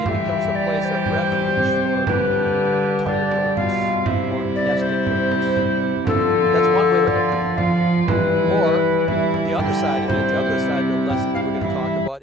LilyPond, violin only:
\new Staff \with { instrumentName = "Violin" } { \time 4/4 \key c \major \tempo 4 = 119 g'1 | g'2 g'4 f'4 | e'1 | f'2 f'4 f'4 |
e'2 e'4 e'4 | e'2 e'4 e'4 | }